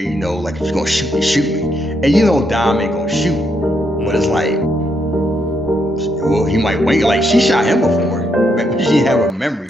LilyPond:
<<
  \new Staff \with { instrumentName = "Grand piano" } { \time 3/4 \key ees \major \tempo 4 = 117 r2. | r2. | r2. | r2. |
bes'4. f''8 ees''4 | d''4 c''4 bes'8 d''8 | }
  \new Staff \with { instrumentName = "Grand piano" } { \time 3/4 \key ees \major ees,4 <g ees' bes'>4 <g ees' bes'>4 | ees,4 <aes d' bes'>4 <aes d' bes'>4 | ees,4 <g ees' bes'>4 <g ees' bes'>4 | ees,4 <g ees' bes'>4 <g ees' bes'>4 |
ees,4 <g bes g'>4 <g bes g'>4 | f,4 <aes bes f'>4 <aes bes f'>4 | }
>>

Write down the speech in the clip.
You know, like if you're gonna shoot me, shoot me, and you know Dom ain't gonna shoot, but it's Mhm. like, well, he might wing it. Like she shot him before, back when she didn't have a memory.